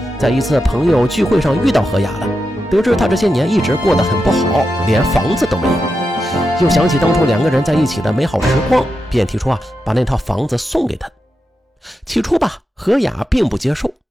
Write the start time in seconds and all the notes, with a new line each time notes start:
Already playing: G#1 B3 D#4 A#4 D#5 F#5 G#5 A#5 D#6
0.19 G#1 G#2 A#2 G#3 B3 D#4 A#4 D#5 F5 A#5
0.37 G#2 G#3
0.54 G#3
0.71 G#2 G#3 B5
0.87 G#1 G#2 G#3 B3 D#5
1.20 G#1 G#2 G#3 A#3
1.39 G#2 G#3
1.54 G#1 G#2 G#3 B3 D#4 A#4
1.72 G#2 G#3
1.89 G#3
2.06 G#2 G#3
2.22 G#1 G#2 G#3 B3
2.55 G#1 G#2 G#3 A#3
2.89 F1 F2 C3 A3 C4 F4 A4 C#5 F5 A5 C6
3.07 F2 F3 A3
3.25 F3
3.41 F2 F3 A3
3.58 F1 F2 A3 C4 C6
3.92 F1 F2 A3 A4 A5
4.10 F2 F3 A3
4.26 F1 F2 C3 A3 C4 F4 A5 G6
4.44 F2 F3 A3
4.61 F3
4.78 F2 F3 A3
4.95 F1 F2 A3 C4
5.29 F1 F2 A3
5.63 F1 F2 C3 A3 C4 F4 A4 D5 F5 G5 A5 C6
5.81 F2 F3 A3
5.99 F3
6.15 F2 F3 A3
6.32 F1 F2 A3 C4 F5
6.68 F1 F2 A3
6.85 F2 F3 A3
7.02 F1 F2 C3 A3 C4 F4
7.11 F#6
7.20 F2 F3 A3
7.37 F3
7.55 F2 F3 A3
7.72 F1 F2 A3 C4
8.07 F1 F2 A3
8.42 C2 C3 G3 C4 D#4 C5 C6 F#6, concert bass drum, crash
9.69 G6